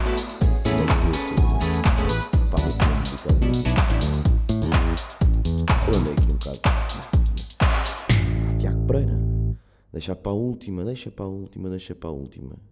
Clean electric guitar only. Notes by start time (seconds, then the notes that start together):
Already playing: D5
0.06 E4 F#4 A4 B4
0.30 muted clean electric guitar stroke
0.65 C#4 G#4 A4 B4
1.13 C#4 G#4 A4 B4
1.61 C#4 G#4 A4 B4
1.97 C#4 G#4 A4 B4
2.21 muted clean electric guitar stroke